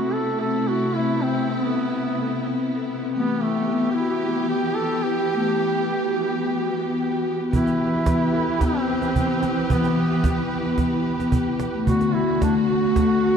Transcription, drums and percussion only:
7.53 cajon bass soft
7.67 cajon slap soft
7.80 cajon slap soft
8.06 cajon bass medium
8.06 cajon slap medium
8.22 cajon slap soft
8.34 cajon slap soft
8.61 cajon bass medium
8.61 cajon slap soft
9.02 cajon slap soft
9.16 cajon bass soft
9.43 cajon slap soft
9.70 cajon bass medium
9.84 cajon slap soft
9.97 cajon slap soft
10.24 cajon bass medium
10.24 cajon slap medium
10.39 cajon slap soft
10.78 cajon bass medium
10.78 cajon slap soft
11.20 cajon slap soft
11.32 cajon bass medium
11.60 cajon slap medium
11.87 cajon bass medium
12.01 cajon slap soft
12.14 cajon slap soft
12.42 cajon bass medium
12.42 cajon slap medium
12.57 cajon slap soft
12.70 cajon slap soft
12.96 cajon bass medium
12.96 cajon slap medium

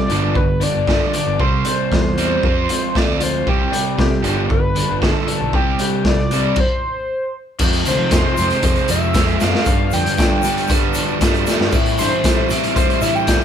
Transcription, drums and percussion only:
0.10 closed hi-hat medium
0.35 kick loud
0.61 closed hi-hat medium
0.87 kick loud
0.87 snare medium
1.14 closed hi-hat medium
1.40 kick loud
1.65 closed hi-hat medium
1.92 kick loud
1.92 snare loud
2.18 closed hi-hat medium
2.43 kick loud
2.69 closed hi-hat medium
2.95 kick loud
2.95 snare loud
3.21 closed hi-hat medium
3.47 kick loud
3.73 closed hi-hat medium
3.99 kick loud
3.99 snare loud
4.24 closed hi-hat medium
4.50 kick loud
4.76 closed hi-hat medium
5.02 kick loud
5.02 snare loud
5.28 closed hi-hat medium
5.53 kick loud
5.79 closed hi-hat medium
6.05 kick loud
6.05 snare loud
6.31 closed hi-hat medium
6.56 kick loud
6.56 crash medium
7.59 kick loud
7.59 crash loud
7.59 shaker medium
7.73 closed hi-hat soft
7.85 closed hi-hat medium
7.85 shaker medium
8.11 kick loud
8.11 snare loud
8.11 closed hi-hat loud
8.11 shaker medium
8.37 closed hi-hat medium
8.37 shaker medium
8.50 closed hi-hat soft
8.63 kick loud
8.63 closed hi-hat loud
8.63 shaker medium
8.76 closed hi-hat soft
8.88 closed hi-hat medium
8.88 shaker medium
9.02 shaker soft
9.14 kick loud
9.14 snare loud
9.14 closed hi-hat medium
9.14 shaker medium
9.27 closed hi-hat soft
9.40 snare medium
9.40 closed hi-hat medium
9.40 shaker medium
9.55 snare medium
9.65 kick loud
9.65 closed hi-hat medium
9.65 shaker medium
9.91 closed hi-hat medium
9.91 shaker medium
10.06 closed hi-hat soft
10.17 kick loud
10.17 snare loud
10.17 closed hi-hat medium
10.17 shaker medium
10.42 closed hi-hat medium
10.42 shaker medium
10.57 closed hi-hat soft
10.67 kick loud
10.67 closed hi-hat loud
10.67 shaker medium
10.94 closed hi-hat medium
10.94 shaker medium
11.21 kick loud
11.21 snare loud
11.21 closed hi-hat loud
11.21 shaker medium
11.34 closed hi-hat soft
11.46 snare medium
11.46 closed hi-hat medium
11.46 shaker medium
11.61 snare medium
11.72 kick loud
11.72 crash medium
11.72 shaker medium
11.86 closed hi-hat medium
11.98 closed hi-hat medium
11.98 shaker medium
12.24 kick loud
12.24 snare loud
12.24 closed hi-hat loud
12.24 shaker medium
12.50 closed hi-hat medium
12.50 shaker medium
12.63 closed hi-hat soft
12.76 kick loud
12.76 closed hi-hat loud
12.76 shaker medium
12.90 closed hi-hat soft
13.01 closed hi-hat medium
13.01 shaker medium
13.15 shaker soft
13.27 kick loud
13.27 snare loud
13.27 closed hi-hat loud
13.27 shaker medium
13.41 closed hi-hat soft

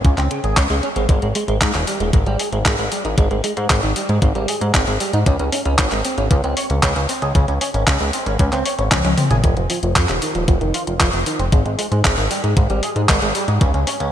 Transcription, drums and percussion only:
0.05 kick loud
0.05 closed hi-hat medium
0.18 clap soft
0.18 closed hi-hat soft
0.31 closed hi-hat medium
0.44 closed hi-hat soft
0.57 kick loud
0.57 clap loud
0.57 closed hi-hat medium
0.70 closed hi-hat soft
0.83 closed hi-hat soft
0.96 closed hi-hat soft
1.09 kick loud
1.09 closed hi-hat medium
1.22 closed hi-hat soft
1.35 open hi-hat loud
1.48 closed hi-hat soft
1.61 kick loud
1.61 clap loud
1.61 closed hi-hat medium
1.74 clap soft
1.74 closed hi-hat soft
1.87 open hi-hat loud
2.00 closed hi-hat soft
2.13 kick loud
2.13 closed hi-hat medium
2.26 closed hi-hat soft
2.39 open hi-hat loud
2.53 closed hi-hat soft
2.65 kick loud
2.65 clap loud
2.65 closed hi-hat medium
2.79 closed hi-hat soft
2.92 open hi-hat medium
3.05 closed hi-hat soft
3.18 kick loud
3.18 closed hi-hat medium
3.31 closed hi-hat soft
3.44 open hi-hat loud
3.57 closed hi-hat soft
3.70 kick loud
3.70 clap loud
3.70 closed hi-hat medium
3.83 closed hi-hat soft
3.96 open hi-hat loud
4.09 closed hi-hat soft
4.22 kick loud
4.22 closed hi-hat medium
4.35 closed hi-hat soft
4.48 open hi-hat loud
4.61 closed hi-hat soft
4.74 kick loud
4.74 clap loud
4.74 closed hi-hat medium
4.87 closed hi-hat soft
5.00 open hi-hat loud
5.13 closed hi-hat soft
5.26 kick loud
5.26 closed hi-hat loud
5.39 closed hi-hat soft
5.52 open hi-hat loud
5.65 closed hi-hat soft
5.78 kick loud
5.78 clap loud
5.78 closed hi-hat loud
5.92 clap soft
5.92 closed hi-hat soft
6.05 open hi-hat loud
6.18 closed hi-hat soft
6.31 kick loud
6.31 closed hi-hat medium
6.44 closed hi-hat soft
6.57 open hi-hat loud
6.70 closed hi-hat soft
6.83 kick loud
6.83 clap loud
6.83 closed hi-hat medium
6.96 closed hi-hat soft
7.09 open hi-hat loud
7.22 closed hi-hat soft
7.35 kick loud
7.35 closed hi-hat medium
7.48 closed hi-hat soft
7.61 open hi-hat loud
7.74 closed hi-hat soft
7.87 kick loud
7.87 clap loud
7.87 closed hi-hat loud
8.00 closed hi-hat soft
8.13 open hi-hat loud
8.26 closed hi-hat soft
8.39 kick loud
8.39 closed hi-hat medium
8.52 clap soft
8.52 closed hi-hat soft
8.66 open hi-hat loud
8.79 closed hi-hat soft
8.92 kick loud
8.92 clap loud
8.92 closed hi-hat loud
8.92 high tom medium
9.05 closed hi-hat soft
9.05 high tom medium
9.18 open hi-hat medium
9.18 mid tom medium
9.31 closed hi-hat soft
9.31 mid tom medium
9.44 kick loud
9.44 closed hi-hat medium
9.57 closed hi-hat soft
9.70 open hi-hat loud
9.83 closed hi-hat soft
9.96 kick loud
9.96 clap loud
9.96 closed hi-hat loud
10.09 clap soft
10.09 closed hi-hat soft
10.22 open hi-hat medium
10.35 closed hi-hat soft
10.48 kick loud
10.48 closed hi-hat medium
10.61 closed hi-hat soft
10.74 open hi-hat loud
10.87 closed hi-hat soft
11.00 kick loud
11.00 clap loud
11.00 closed hi-hat medium
11.13 closed hi-hat soft
11.26 open hi-hat medium
11.39 closed hi-hat soft
11.52 kick loud
11.52 closed hi-hat medium
11.66 closed hi-hat soft
11.79 open hi-hat loud
11.92 closed hi-hat soft
12.05 kick loud
12.05 clap loud
12.05 closed hi-hat medium
12.18 closed hi-hat soft
12.31 open hi-hat medium
12.44 closed hi-hat soft
12.57 kick loud
12.57 closed hi-hat medium
12.70 closed hi-hat soft
12.83 open hi-hat loud
12.96 closed hi-hat soft
13.09 kick loud
13.09 clap loud
13.09 closed hi-hat loud
13.22 closed hi-hat soft
13.35 open hi-hat medium
13.48 closed hi-hat soft
13.61 kick loud
13.61 closed hi-hat medium
13.74 closed hi-hat soft
13.87 open hi-hat loud
14.00 closed hi-hat soft

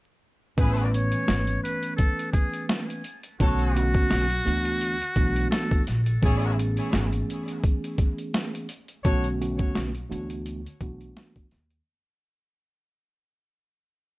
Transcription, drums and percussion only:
0.58 kick loud
0.58 closed hi-hat medium
0.77 closed hi-hat medium
0.94 closed hi-hat medium
1.12 closed hi-hat soft
1.28 snare loud
1.28 closed hi-hat medium
1.47 closed hi-hat medium
1.65 closed hi-hat medium
1.83 closed hi-hat medium
1.98 kick loud
1.98 closed hi-hat medium
2.19 closed hi-hat medium
2.34 kick medium
2.34 closed hi-hat medium
2.54 closed hi-hat medium
2.69 snare loud
2.69 closed hi-hat medium
2.90 closed hi-hat medium
3.04 closed hi-hat medium
3.23 closed hi-hat soft
3.40 kick loud
3.40 closed hi-hat medium
3.59 closed hi-hat soft
3.77 closed hi-hat medium
3.94 kick loud
3.94 closed hi-hat soft
4.11 snare loud
4.11 closed hi-hat medium
4.30 closed hi-hat medium
4.47 closed hi-hat medium
4.65 closed hi-hat medium
4.81 closed hi-hat medium
5.02 closed hi-hat medium
5.16 kick medium
5.16 closed hi-hat medium
5.36 closed hi-hat medium
5.52 snare loud
5.52 closed hi-hat medium
5.71 kick medium
5.71 closed hi-hat medium
5.87 snare soft
5.87 closed hi-hat medium
6.06 closed hi-hat soft
6.23 kick loud
6.23 closed hi-hat medium
6.42 closed hi-hat medium
6.59 closed hi-hat medium
6.77 closed hi-hat soft
6.93 snare loud
6.93 closed hi-hat medium
7.12 closed hi-hat medium
7.30 closed hi-hat medium
7.48 closed hi-hat medium
7.64 kick loud
7.64 closed hi-hat medium
7.84 closed hi-hat medium
7.98 kick medium
7.98 closed hi-hat medium
8.18 closed hi-hat medium
8.34 snare loud
8.34 closed hi-hat medium
8.55 closed hi-hat medium
8.69 closed hi-hat medium
8.88 closed hi-hat soft
9.05 kick loud
9.05 closed hi-hat medium
9.24 closed hi-hat medium
9.42 closed hi-hat medium
9.59 kick loud
9.59 closed hi-hat medium
9.75 snare loud
9.75 closed hi-hat medium
9.95 closed hi-hat medium
10.12 closed hi-hat medium
10.30 closed hi-hat medium
10.46 closed hi-hat medium
10.66 closed hi-hat medium
10.81 kick medium
10.81 closed hi-hat medium
11.01 closed hi-hat medium
11.17 snare loud
11.17 closed hi-hat medium
11.36 kick medium
11.36 closed hi-hat medium
11.51 snare soft
11.51 closed hi-hat medium
11.70 closed hi-hat medium

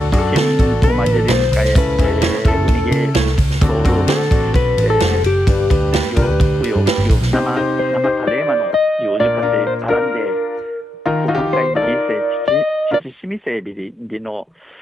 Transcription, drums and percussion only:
0.12 kick medium
0.12 ride medium
0.36 snare loud
0.36 ride medium
0.59 kick medium
0.59 ride medium
0.82 kick loud
0.82 ride medium
1.06 ride medium
1.28 snare loud
1.28 ride medium
1.40 snare soft
1.53 open hi-hat medium
1.53 ride medium
1.65 snare soft
1.75 kick loud
1.75 hi-hat pedal medium
1.75 ride medium
1.99 kick medium
1.99 ride medium
2.22 snare loud
2.22 ride medium
2.45 kick medium
2.45 ride medium
2.68 kick loud
2.68 ride medium
2.92 ride medium
3.15 snare loud
3.15 ride medium
3.27 snare soft
3.38 kick medium
3.38 open hi-hat soft
3.38 ride medium
3.50 snare soft
3.61 kick loud
3.61 hi-hat pedal medium
3.61 ride medium
3.85 kick medium
3.85 ride medium
4.08 snare loud
4.08 ride medium
4.20 snare soft
4.31 kick medium
4.31 ride medium
4.54 kick loud
4.54 ride medium
4.78 ride medium
5.00 snare loud
5.00 ride medium
5.24 ride medium
5.47 kick loud
5.47 ride medium
5.70 kick medium
5.70 ride medium
5.94 snare loud
5.94 ride medium
6.17 kick medium
6.17 ride medium
6.40 kick loud
6.40 ride medium
6.64 ride medium
6.87 snare loud
6.87 ride medium
6.99 snare soft
7.10 kick medium
7.10 open hi-hat medium
7.10 ride medium
7.22 snare soft

